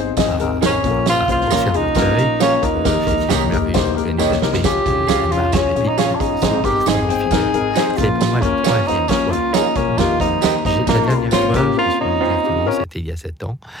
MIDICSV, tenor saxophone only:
0, 0, Header, 1, 2, 480
1, 0, Start_track
1, 0, Tempo, 445765
1, 1148, Time_signature, 4, 2, 24, 8
1, 13827, End_track
2, 0, Start_track
2, 0, Title_t, "Tenor saxophone"
2, 0, Program_c, 0, 66
2, 706, Note_on_c, 0, 61, 96
2, 1135, Note_off_c, 0, 61, 0
2, 1177, Note_on_c, 0, 65, 115
2, 1387, Note_off_c, 0, 65, 0
2, 1414, Note_on_c, 0, 65, 101
2, 1893, Note_on_c, 0, 63, 107
2, 1909, Note_off_c, 0, 65, 0
2, 2600, Note_off_c, 0, 63, 0
2, 2607, Note_on_c, 0, 61, 97
2, 2839, Note_on_c, 0, 63, 90
2, 2855, Note_off_c, 0, 61, 0
2, 4279, Note_off_c, 0, 63, 0
2, 5013, Note_on_c, 0, 67, 98
2, 5725, Note_on_c, 0, 65, 93
2, 5742, Note_off_c, 0, 67, 0
2, 5958, Note_on_c, 0, 61, 92
2, 5974, Note_off_c, 0, 65, 0
2, 6322, Note_on_c, 0, 63, 99
2, 6338, Note_off_c, 0, 61, 0
2, 6441, Note_on_c, 0, 61, 91
2, 6457, Note_off_c, 0, 63, 0
2, 6619, Note_on_c, 0, 62, 70
2, 6635, Note_off_c, 0, 61, 0
2, 6674, Note_on_c, 0, 63, 94
2, 6691, Note_off_c, 0, 62, 0
2, 7159, Note_on_c, 0, 67, 93
2, 7176, Note_off_c, 0, 63, 0
2, 7406, Note_on_c, 0, 68, 105
2, 7422, Note_off_c, 0, 67, 0
2, 8583, Note_on_c, 0, 65, 95
2, 8599, Note_off_c, 0, 68, 0
2, 9058, Note_on_c, 0, 61, 87
2, 9075, Note_off_c, 0, 65, 0
2, 9546, Note_on_c, 0, 63, 98
2, 9562, Note_off_c, 0, 61, 0
2, 9782, Note_on_c, 0, 61, 87
2, 9798, Note_off_c, 0, 63, 0
2, 10020, Note_on_c, 0, 65, 89
2, 10036, Note_off_c, 0, 61, 0
2, 10266, Note_on_c, 0, 63, 96
2, 10282, Note_off_c, 0, 65, 0
2, 10510, Note_on_c, 0, 61, 84
2, 10526, Note_off_c, 0, 63, 0
2, 10745, Note_on_c, 0, 65, 96
2, 10761, Note_off_c, 0, 61, 0
2, 10982, Note_off_c, 0, 65, 0
2, 10989, Note_on_c, 0, 63, 91
2, 11436, Note_off_c, 0, 63, 0
2, 11477, Note_on_c, 0, 63, 88
2, 11698, Note_off_c, 0, 63, 0
2, 11721, Note_on_c, 0, 58, 78
2, 12064, Note_off_c, 0, 58, 0
2, 12196, Note_on_c, 0, 65, 96
2, 12416, Note_off_c, 0, 65, 0
2, 12448, Note_on_c, 0, 67, 83
2, 12663, Note_off_c, 0, 67, 0
2, 12689, Note_on_c, 0, 65, 110
2, 12903, Note_off_c, 0, 65, 0
2, 12928, Note_on_c, 0, 63, 100
2, 13649, Note_on_c, 0, 61, 89
2, 13666, Note_off_c, 0, 63, 0
2, 13827, Note_off_c, 0, 61, 0
2, 13827, End_track
0, 0, End_of_file